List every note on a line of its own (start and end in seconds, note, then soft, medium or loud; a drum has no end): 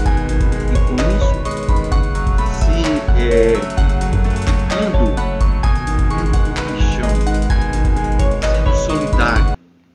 0.00 0.06 B2 loud
0.00 0.29 D#3 medium
0.00 0.52 G#3 medium
0.00 1.88 G#3 medium
0.00 1.88 D#4 medium
0.00 0.29 B4 loud
0.00 1.88 B4 medium
0.00 downlifter medium
0.06 0.39 G#1 loud
0.06 1.22 B2 loud
0.06 0.72 G#5 loud
0.06 kick loud
0.06 closed hi-hat medium
0.17 closed hi-hat medium
0.29 1.45 D#3 medium
0.29 closed hi-hat medium
0.41 0.74 G#1 loud
0.41 kick medium
0.41 closed hi-hat medium
0.52 1.44 G#3 medium
0.52 closed hi-hat medium
0.60 closed hi-hat medium
0.68 closed hi-hat soft
0.75 1.20 G#1 loud
0.75 0.94 C#5 medium
0.75 kick medium
0.75 closed hi-hat medium
0.87 closed hi-hat medium
0.99 1.92 B4 loud
0.99 1.17 D#5 medium
0.99 clap loud
0.99 closed hi-hat medium
1.10 closed hi-hat medium
1.21 1.44 G#1 loud
1.21 1.40 C#5 medium
1.21 1.44 B5 medium
1.21 kick loud
1.34 closed hi-hat medium
1.45 1.92 G#3 medium
1.45 1.89 D#5 medium
1.45 1.67 C#6 medium
1.45 closed hi-hat medium
1.51 closed hi-hat medium
1.57 closed hi-hat medium
1.63 closed hi-hat soft
1.69 1.91 G#1 loud
1.69 1.92 D#3 medium
1.69 1.91 B5 medium
1.69 kick loud
1.69 closed hi-hat medium
1.76 closed hi-hat medium
1.84 closed hi-hat medium
1.92 2.25 F#1 loud
1.92 3.08 C#3 medium
1.92 5.60 F#3 medium
1.92 5.60 C#4 medium
1.92 5.60 A4 medium
1.92 2.57 F#5 loud
1.92 2.36 C#6 loud
1.92 kick loud
1.92 closed hi-hat medium
2.03 closed hi-hat medium
2.15 3.31 F#3 medium
2.15 closed hi-hat medium
2.27 2.60 E1 loud
2.27 kick medium
2.27 closed hi-hat medium
2.38 3.30 A3 medium
2.38 3.27 B5 medium
2.38 closed hi-hat medium
2.46 closed hi-hat medium
2.54 closed hi-hat soft
2.61 2.84 F#1 loud
2.61 3.05 E5 medium
2.61 kick medium
2.61 closed hi-hat medium
2.73 closed hi-hat medium
2.84 4.01 C#5 loud
2.84 clap loud
2.84 closed hi-hat medium
2.96 closed hi-hat medium
3.08 3.53 F#1 loud
3.08 3.27 F#5 medium
3.08 kick loud
3.20 closed hi-hat medium
3.31 4.24 A3 medium
3.31 3.50 C#5 medium
3.31 closed hi-hat medium
3.37 closed hi-hat medium
3.43 closed hi-hat medium
3.49 closed hi-hat soft
3.54 4.00 F#3 medium
3.54 3.73 E5 medium
3.54 closed hi-hat medium
3.62 closed hi-hat medium
3.70 closed hi-hat medium
3.77 4.11 F#1 loud
3.77 4.94 C#3 loud
3.77 4.43 F#5 loud
3.77 kick loud
3.77 closed hi-hat medium
3.89 closed hi-hat medium
4.01 5.17 F#3 medium
4.01 closed hi-hat medium
4.13 4.46 F#2 loud
4.13 kick medium
4.13 closed hi-hat medium
4.24 5.16 A3 loud
4.24 closed hi-hat soft
4.30 closed hi-hat medium
4.36 closed hi-hat medium
4.42 closed hi-hat medium
4.47 4.70 F#1 loud
4.47 4.66 C#5 medium
4.47 kick medium
4.47 clap loud
4.47 open hi-hat medium
4.59 closed hi-hat medium
4.71 5.64 C#5 medium
4.71 4.89 D#5 medium
4.71 clap loud
4.71 closed hi-hat medium
4.82 closed hi-hat medium
4.94 5.39 F#1 loud
4.94 5.12 C#5 medium
4.94 5.16 A5 medium
4.94 kick loud
5.06 closed hi-hat medium
5.17 5.64 A3 medium
5.17 5.36 F#5 medium
5.17 5.40 B5 medium
5.17 closed hi-hat medium
5.41 5.63 F#1 loud
5.41 5.64 F#3 medium
5.41 5.63 C#6 medium
5.41 kick loud
5.41 closed hi-hat medium
5.63 5.97 G#1 loud
5.63 6.80 B2 loud
5.63 9.32 G#3 medium
5.63 9.32 D#4 medium
5.63 9.32 B4 medium
5.63 6.29 G#5 loud
5.63 6.08 D#6 loud
5.63 kick loud
5.63 closed hi-hat medium
5.76 closed hi-hat medium
5.87 7.03 D#3 medium
5.87 closed hi-hat medium
5.99 6.32 G#1 loud
5.99 kick loud
5.99 closed hi-hat medium
6.10 7.01 G#3 medium
6.10 6.99 C#6 medium
6.10 closed hi-hat medium
6.18 closed hi-hat medium
6.26 closed hi-hat soft
6.33 6.56 G#1 loud
6.33 6.77 F#5 medium
6.33 kick medium
6.33 closed hi-hat medium
6.45 closed hi-hat medium
6.57 7.73 B4 loud
6.57 clap loud
6.57 closed hi-hat medium
6.68 closed hi-hat medium
6.80 7.47 G#1 loud
6.80 6.99 G#5 medium
6.80 kick loud
6.92 closed hi-hat medium
7.03 7.95 G#3 medium
7.03 7.21 D#5 medium
7.03 closed hi-hat medium
7.09 closed hi-hat medium
7.15 closed hi-hat medium
7.21 closed hi-hat soft
7.26 7.72 D#3 medium
7.26 7.45 F#5 medium
7.26 closed hi-hat medium
7.34 closed hi-hat medium
7.42 closed hi-hat medium
7.50 7.83 G#1 loud
7.50 8.66 B2 medium
7.50 8.16 G#5 loud
7.50 kick loud
7.50 closed hi-hat medium
7.62 closed hi-hat medium
7.73 8.90 D#3 medium
7.73 closed hi-hat medium
7.85 8.18 G#1 loud
7.85 kick medium
7.85 closed hi-hat medium
7.96 8.88 G#3 medium
7.96 closed hi-hat medium
8.04 closed hi-hat medium
8.12 closed hi-hat soft
8.19 8.64 G#1 loud
8.19 8.38 C#5 medium
8.19 kick medium
8.19 closed hi-hat medium
8.31 closed hi-hat medium
8.43 9.36 B4 loud
8.43 8.61 D#5 medium
8.43 clap loud
8.43 closed hi-hat medium
8.54 closed hi-hat medium
8.66 8.89 G#1 loud
8.66 8.84 C#5 medium
8.66 8.88 B5 medium
8.66 kick loud
8.78 closed hi-hat medium
8.89 9.36 G#3 medium
8.89 9.33 D#5 medium
8.89 9.12 C#6 medium
8.89 closed hi-hat medium
8.95 closed hi-hat medium
9.01 closed hi-hat medium
9.07 closed hi-hat soft
9.13 9.35 G#1 loud
9.13 9.36 D#3 medium
9.13 9.35 B5 medium
9.13 kick loud
9.13 closed hi-hat medium
9.20 closed hi-hat medium
9.28 closed hi-hat medium
9.36 9.55 F#1 loud
9.36 9.55 C#3 medium
9.36 9.55 F#3 medium
9.36 9.55 C#4 medium
9.36 9.55 A4 medium
9.36 9.55 F#5 loud
9.36 9.55 C#6 loud
9.36 kick loud
9.36 closed hi-hat medium
9.48 closed hi-hat medium